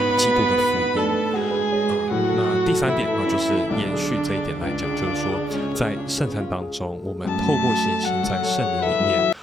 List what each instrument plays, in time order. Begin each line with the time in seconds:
Already playing: grand piano G#2, cello B3, viola B4, violin B5
0.00 grand piano B4
0.18 grand piano F#4
0.38 grand piano B4
0.58 grand piano B3
0.77 grand piano B4
0.94 cello A3, grand piano D4, viola A4, violin A5
1.13 grand piano B4
1.34 cello G#3, grand piano F#4, viola G#4, violin G#5
1.51 grand piano B4
1.72 grand piano C#5
1.91 grand piano B4
2.10 grand piano A2, cello F#3, viola F#4, violin F#5
2.29 grand piano A4
2.46 grand piano F#4
2.66 grand piano A4
2.87 cello E3, grand piano A3, viola E4, violin E5
3.08 grand piano A4
3.26 grand piano C#4
3.49 grand piano A4
3.70 grand piano B1, cello D3, viola D4, violin D5
3.93 grand piano G#4
4.16 grand piano D4
4.37 grand piano G#4
4.61 grand piano C#2, cello D3, viola D4, violin D5
4.84 grand piano G#4
5.07 grand piano F4
5.30 grand piano G#4
5.51 cello C#3, grand piano G#3, viola C#4, violin C#5
5.75 grand piano G#4
5.97 viola D4, grand piano F4
6.09 viola C#4
6.18 viola B3, grand piano G#4
6.32 viola C#4
6.40 grand piano F4
6.61 grand piano G#4
6.84 grand piano A4
7.06 grand piano G#4
7.25 grand piano F#2, violin A5
7.30 cello A3
7.46 grand piano F#3
7.65 grand piano F#4
7.85 grand piano A4
8.03 cello F#3, grand piano F#4, viola A4, violin F#5
8.24 grand piano F#3
8.43 grand piano A4, viola C#5
8.62 grand piano G#4
8.82 cello E3, grand piano A4, viola B4, violin E5
9.00 grand piano F#3
9.18 grand piano F#4, viola A4